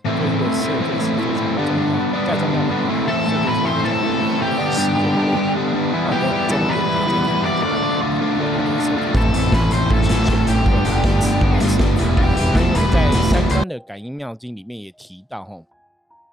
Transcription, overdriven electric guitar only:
X:1
M:4/4
L:1/8
Q:1/4=158
K:Am
V:1 name="Overdriven electric guitar"
[A,,E,A,CE] [A,CE]2 [A,CE] [A,,E,A,CE] [A,CE] [E,A,CE] [A,CE] | [G,,D,G,B,D] [G,B,D]2 [G,B,D] [G,,D,G,B,D] [G,B,D] [D,G,B,D] [A,,E,A,CE] | [A,,E,A,CE] [A,,E,A,CE] [A,,E,A,CE] [A,,E,A,CE] [A,,E,A,CE] [A,,E,A,CE] [A,,E,A,CE] [A,,E,A,CE] | [G,,D,G,B,D] [G,,D,G,B,D] [G,,D,G,B,D] [G,,D,G,B,D] [G,,D,G,B,D] [G,,D,G,B,D] [G,,D,G,B,D] [E,G,B,E] |
[E,G,B,E] [E,G,B,E] [E,G,B,E] [E,G,B,E] [E,G,B,E] [E,G,B,E] [E,G,B,E] [E,G,B,E] | [D,A,DF] [D,A,DF] [D,A,DF] [D,A,DF] [D,A,DF] [D,A,DF] [D,A,DF] [D,A,DF] | [A,,E,A,CE] [A,,E,A,CE] [A,,E,A,CE] [A,,E,A,CE] [A,,E,A,CE] [A,,E,A,CE] [A,,E,A,CE] [A,,E,A,CE] | [G,,D,G,B,D] [G,,D,G,B,D] [G,,D,G,B,D] [G,,D,G,B,D] [G,,D,G,B,D] [G,,D,G,B,D] [G,,D,G,B,D] [E,G,B,E] |
[E,G,B,E] [E,G,B,E] [E,G,B,E] [E,G,B,E] [E,G,B,E] [E,G,B,E] [E,G,B,E] [E,G,B,E] |]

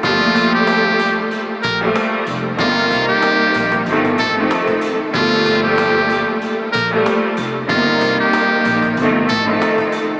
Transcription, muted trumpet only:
X:1
M:4/4
L:1/16
Q:"Swing 16ths" 1/4=94
K:Gm
V:1 name="Muted trumpet"
F3 G4- G z2 B z4 z | F3 G4- G z2 A z4 z | F3 G4- G z2 B z4 z | F3 G4- G z2 A z4 z |]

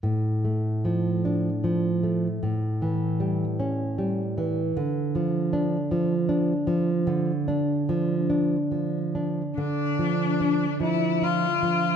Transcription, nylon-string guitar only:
X:1
M:6/8
L:1/8
Q:3/8=50
K:Dm
V:1 name="Nylon-string guitar" clef=bass
A,, A, F, D F, A, | A,, E, G, ^C G, E, | D, F, D F, D F, | D, D F, D F, D |
D, F, D F, D F, |]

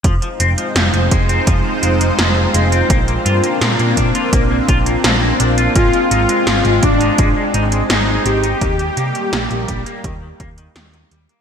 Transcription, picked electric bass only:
X:1
M:4/4
L:1/16
Q:1/4=84
K:Fdor
V:1 name="Picked electric bass" clef=bass
F,,, z F,,, z F,,, F,,, F,,, z F,,, z F,,, z F,,, z F,,, z | B,,, z G,, z B,, B,, B,, z B,,, z B,,, z B,,, z B,,, z | A,,, z A,,, z A,,, A,,, A,,, z A,,, z A,,, z A,,, z A,,, z | E,, z C, z B,,, B,,, B,,, z E,, z E,, z E,, z E,, z |]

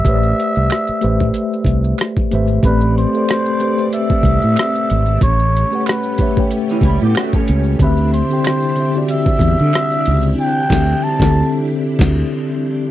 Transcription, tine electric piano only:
X:1
M:4/4
L:1/16
Q:"Swing 16ths" 1/4=93
K:Am
V:1 name="Tine electric piano"
[A,GBc^cd]4- [A,GB=c^cd] z [A,GB=ce]6- [A,GBce] z [A,GBce]2 | [A,CGBd]3 [A,GAcd]3 [A,GBcd] [A,GBcd]6- [A,GBcd] z2 | z3 [A,GB^c^f]3 [A,GBce] [A,GBcg]6- [A,GBcg] z2 | [D,CGe]3 [D,CGg]3 [D,CGe] [D,C^FGd]6- [D,CFGd] z2 |
z2 [D,CGe]2 z [D,CGA]2 z8 z |]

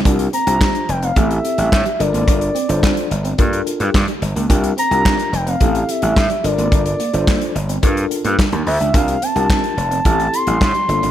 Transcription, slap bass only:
X:1
M:4/4
L:1/16
Q:1/4=108
K:Gdor
V:1 name="Slap bass" clef=bass
C,,2 z C,, z2 F,,,2 A,,,2 z A,,, A,, z G,,, _A,,, | G,,,2 z G,,, z2 G,,,2 G,,2 z G,, G,, z G,,, ^C,, | C,,2 z C,, z2 F,,,2 A,,,2 z A,,, A,, z G,,, _A,,, | G,,,2 z G,,, z2 G,,,2 G,,2 z G,, z _E,, D,, ^C,, |
C,,2 z C,, z2 F,,,2 A,,,2 z A,,, A,, z G,,, _A,,, |]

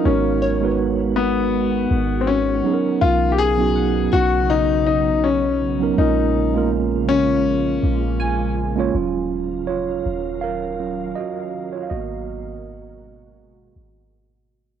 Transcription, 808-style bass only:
X:1
M:4/4
L:1/8
Q:"Swing 16ths" 1/4=81
K:Ebm
V:1 name="808-style bass" clef=bass
A,,,4- A,,, A,,,2 z | =B,,,3 B,,,4- B,,, | B,,,4- B,,, B,,,3 | E,,,3 E,,,3 z2 |
A,,,4- A,,, A,,,3 |]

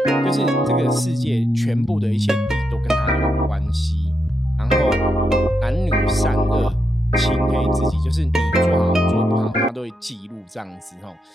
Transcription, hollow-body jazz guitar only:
X:1
M:4/4
L:1/8
Q:"Swing" 1/4=99
K:Fm
V:1 name="Hollow-body jazz guitar"
B d3 z3 d | B ^d3 z3 c | B c3 z4 | z3 B c e2 z |]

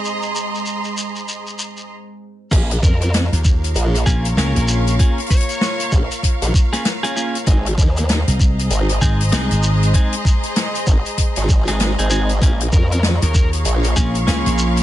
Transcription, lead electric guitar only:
X:1
M:4/4
L:1/16
Q:"Swing 16ths" 1/4=97
K:Bbm
V:1 name="Lead electric guitar"
z16 | z2 B B z8 B B z2 | z2 d4 z8 z2 | z16 |
z16 | z2 B B z B B z8 z |]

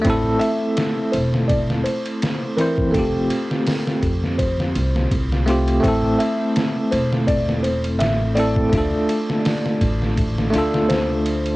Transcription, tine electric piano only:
X:1
M:4/4
L:1/8
Q:"Swing 16ths" 1/4=83
K:Am
V:1 name="Tine electric piano"
[A,CEA]6- [A,CEA] [E,CEc] | [A,CFG]4- [A,CFG] z2 [A,CFG] | [A,CEA]6- [A,CEA] [A,CEA] | [A,DFA]4- [A,DFA] [A,DFA]3 |]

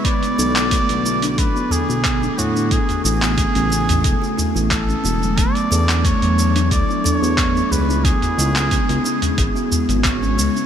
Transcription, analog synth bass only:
X:1
M:4/4
L:1/16
Q:"Swing 16ths" 1/4=90
K:Bdor
V:1 name="Analog synth bass" clef=bass
z2 B,,,2 z B,,,3 A,,, z2 B,,,2 z A,,2 | z2 A,,,2 z A,,,3 E,,, z2 A,,,2 z E,,,2 | z2 E,,2 z E,,3 D,, z2 E,,2 z C,,2 | z2 C,,2 z C,, z2 G,,, z2 G,,,3 C,, z |]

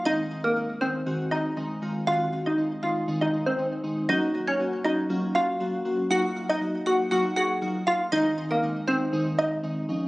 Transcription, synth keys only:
X:1
M:4/4
L:1/8
Q:1/4=119
K:Abmix
V:1 name="Synth keys"
[E,A,CE] [E,A,CE] [E,A,CE] [E,A,CE] [E,A,CG] [E,A,CE] [E,A,CE] [E,A,CF] | [E,A,CG] [E,A,CG] [E,A,CE] [E,A,CE] [E,A,CE] [E,A,CE] [E,A,CE] [E,A,CE] | [G,B,DG] [G,B,DG] [G,B,DG] [G,B,DG] [G,B,DF] [G,B,DG] [G,B,DG] [G,B,DG] | [G,B,EF] [G,B,EF] [G,B,EG] [G,B,EF] [G,B,EF] [G,B,EA] [G,B,EF] [G,B,EF] |
[E,A,CE] [E,A,CE] [E,A,CE] [E,A,CE] [E,A,CE] [E,A,CE] [E,A,CE] [F,A,DE] |]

